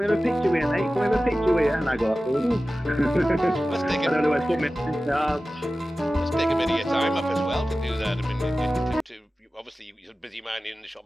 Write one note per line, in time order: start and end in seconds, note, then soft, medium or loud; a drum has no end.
0.00 0.54 E2 medium
0.08 0.37 E3 medium
0.08 0.37 E4 medium
0.08 0.38 E5 medium
0.08 cowbell loud
0.08 high conga soft
0.08 low agogo medium
0.08 long guiro medium
0.26 0.58 B3 medium
0.26 high conga soft
0.26 low agogo loud
0.43 0.57 G#3 medium
0.43 0.58 G#4 medium
0.43 0.58 G#5 medium
0.43 cowbell medium
0.43 high conga medium
0.43 short guiro medium
0.60 1.09 B1 medium
0.60 0.89 B3 medium
0.60 0.81 D4 loud
0.60 0.89 B4 medium
0.60 0.89 B5 medium
0.60 high conga soft
0.60 low agogo medium
0.60 short guiro medium
0.78 0.95 C#4 loud
0.78 cowbell loud
0.78 high conga soft
0.78 low conga medium
0.78 low agogo loud
0.78 long guiro medium
0.95 1.10 G#3 medium
0.95 1.28 B3 loud
0.95 1.10 G#4 medium
0.95 1.10 G#5 medium
0.95 high conga soft
1.12 1.94 A1 medium
1.12 1.27 B3 medium
1.12 1.27 B4 medium
1.12 1.27 B5 medium
1.12 cowbell medium
1.12 high conga medium
1.12 low timbale medium
1.12 low agogo medium
1.12 short guiro medium
1.30 1.59 E3 medium
1.30 1.79 A3 loud
1.30 1.59 E4 medium
1.30 1.59 E5 medium
1.30 short guiro medium
1.47 cowbell loud
1.47 high conga soft
1.47 low agogo loud
1.47 long guiro medium
1.65 1.93 B3 medium
1.65 1.94 B4 medium
1.65 1.94 B5 medium
1.65 high conga soft
1.65 low agogo medium
1.81 cowbell medium
1.81 high conga loud
1.81 short guiro medium
1.99 2.48 E2 medium
1.99 2.28 A3 medium
1.99 2.32 A3 medium
1.99 2.28 A4 medium
1.99 2.28 A5 medium
1.99 cowbell medium
1.99 high conga soft
1.99 low agogo loud
1.99 short guiro medium
2.16 cowbell loud
2.16 high conga soft
2.16 low agogo medium
2.16 long guiro medium
2.34 2.62 E4 medium
2.34 2.62 E5 medium
2.34 2.63 E6 medium
2.34 high conga soft
2.51 3.32 B1 medium
2.51 cowbell medium
2.51 high conga medium
2.51 low timbale medium
2.51 low agogo loud
2.51 short guiro medium
2.67 2.82 A3 medium
2.67 2.83 A4 medium
2.67 2.83 A5 medium
2.67 cowbell medium
2.67 high conga soft
2.67 low agogo medium
2.67 short guiro medium
2.85 3.14 D3 medium
2.85 3.14 D4 medium
2.85 3.15 D5 medium
2.85 cowbell loud
2.85 high conga soft
2.85 low agogo medium
2.85 long guiro medium
3.03 3.20 D4 loud
3.03 high conga soft
3.03 low agogo loud
3.20 3.35 F#3 medium
3.20 3.37 E4 loud
3.20 3.35 F#4 medium
3.20 3.35 F#5 medium
3.20 cowbell medium
3.20 high conga medium
3.20 short guiro medium
3.37 3.86 F#2 medium
3.37 3.66 A3 medium
3.37 3.57 F#4 loud
3.37 3.66 A4 medium
3.37 3.67 A5 medium
3.37 high conga soft
3.37 low agogo medium
3.37 short guiro medium
3.55 3.73 D4 loud
3.55 cowbell loud
3.55 high conga soft
3.55 low conga medium
3.55 low agogo loud
3.55 long guiro medium
3.72 3.87 F#3 medium
3.72 4.09 C#4 loud
3.72 3.87 F#4 medium
3.72 3.87 F#5 medium
3.72 high conga soft
3.89 4.71 E2 medium
3.89 4.04 A3 medium
3.89 4.04 A4 medium
3.89 4.04 A5 medium
3.89 cowbell medium
3.89 high conga medium
3.89 low agogo medium
3.89 short guiro medium
4.07 4.36 E3 loud
4.07 4.59 B3 loud
4.07 4.36 E4 loud
4.07 4.36 E5 medium
4.07 short guiro medium
4.24 cowbell loud
4.24 high conga soft
4.24 low agogo loud
4.24 long guiro medium
4.41 4.70 B3 medium
4.41 4.70 B4 medium
4.41 4.71 B5 medium
4.41 high conga soft
4.41 low agogo medium
4.59 cowbell medium
4.59 high conga loud
4.59 short guiro medium
4.76 5.08 B1 medium
4.76 5.05 G#3 medium
4.76 5.09 B3 medium
4.76 5.06 G#4 medium
4.76 5.06 G#5 medium
4.76 cowbell medium
4.76 high conga soft
4.76 low agogo loud
4.76 short guiro medium
4.93 cowbell loud
4.93 high conga soft
4.93 low agogo medium
4.93 long guiro medium
5.11 5.27 D2 medium
5.11 5.40 E4 medium
5.11 5.40 E5 medium
5.11 5.40 E6 medium
5.11 high conga soft
5.28 6.09 E2 medium
5.28 cowbell medium
5.28 high conga medium
5.28 low agogo loud
5.28 short guiro medium
5.45 5.60 B3 medium
5.45 5.60 B4 medium
5.45 5.61 B5 medium
5.45 cowbell medium
5.45 high conga soft
5.45 low agogo medium
5.45 short guiro medium
5.62 5.92 E3 medium
5.62 5.92 E4 medium
5.62 5.92 E5 medium
5.62 cowbell loud
5.62 high conga soft
5.62 low agogo medium
5.62 long guiro medium
5.62 maracas medium
5.80 high conga soft
5.80 low agogo loud
5.80 maracas soft
5.97 6.12 G#3 medium
5.97 6.31 D4 loud
5.97 6.12 G#4 medium
5.97 6.13 G#5 medium
5.97 cowbell medium
5.97 high conga medium
5.97 short guiro medium
5.97 maracas medium
6.14 6.63 E2 medium
6.14 6.43 B3 medium
6.14 6.44 B4 medium
6.14 6.44 B5 medium
6.14 high conga soft
6.14 low agogo loud
6.14 short guiro medium
6.14 maracas soft
6.32 6.65 E4 loud
6.32 cowbell loud
6.32 high conga soft
6.32 low conga medium
6.32 low agogo loud
6.32 long guiro medium
6.32 maracas medium
6.49 6.64 G#3 medium
6.49 6.64 G#4 medium
6.49 6.64 G#5 medium
6.49 high conga soft
6.49 low conga medium
6.49 maracas soft
6.66 7.48 F#2 medium
6.66 6.81 B3 medium
6.66 6.76 E4 loud
6.66 6.82 B4 medium
6.66 6.82 B5 medium
6.66 cowbell medium
6.66 high conga medium
6.66 low timbale medium
6.66 low agogo medium
6.66 short guiro medium
6.66 maracas medium
6.83 7.13 E3 medium
6.83 7.18 C#4 loud
6.83 7.13 E4 medium
6.83 7.13 E5 medium
6.83 short guiro medium
6.83 maracas soft
7.01 cowbell loud
7.01 high conga soft
7.01 low agogo loud
7.01 long guiro medium
7.01 maracas medium
7.18 7.48 C#4 medium
7.18 7.57 C#4 loud
7.18 7.48 C#5 medium
7.18 7.48 C#6 medium
7.18 high conga soft
7.18 low agogo medium
7.18 maracas soft
7.35 cowbell medium
7.35 high conga loud
7.35 short guiro medium
7.35 maracas medium
7.52 8.01 C#2 medium
7.52 7.82 A3 medium
7.52 8.07 A3 medium
7.52 7.82 A4 medium
7.52 7.82 A5 medium
7.52 cowbell medium
7.52 high conga soft
7.52 low agogo loud
7.52 short guiro medium
7.52 maracas soft
7.70 cowbell loud
7.70 high conga soft
7.70 low agogo medium
7.70 long guiro medium
7.70 maracas medium
7.88 8.17 E4 medium
7.88 8.17 E5 medium
7.88 8.17 E6 medium
7.88 high conga soft
7.88 maracas soft
8.05 8.86 B1 loud
8.05 cowbell medium
8.05 high conga medium
8.05 low agogo loud
8.05 short guiro medium
8.05 maracas medium
8.22 8.38 B3 medium
8.22 8.38 B4 medium
8.22 8.38 B5 medium
8.22 cowbell medium
8.22 high conga soft
8.22 low agogo medium
8.22 short guiro medium
8.22 maracas soft
8.40 8.69 D#3 medium
8.40 8.70 D#4 medium
8.40 8.70 D#5 medium
8.40 cowbell loud
8.40 high conga soft
8.40 low agogo medium
8.40 long guiro medium
8.40 maracas medium
8.57 8.90 B3 loud
8.57 high conga soft
8.57 low agogo loud
8.57 maracas soft
8.75 8.89 F#3 medium
8.75 8.90 F#4 medium
8.75 8.90 F#5 medium
8.75 cowbell medium
8.75 high conga medium
8.75 short guiro medium
8.75 maracas medium
8.91 9.00 F#2 medium
8.91 9.00 B3 medium
8.91 9.00 D#4 loud
8.91 9.00 B4 medium
8.91 9.00 B5 medium
8.91 high conga soft
8.91 low agogo medium
8.91 short guiro medium
8.91 maracas soft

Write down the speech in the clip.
we have a picture with you, mate? Can we have a picture with you? And I go, Ooh. let's take it. I don't know where to put my arms. Let's take a bit of your time up as well to do that. I mean, to, to obviously you're a busy man in the shop.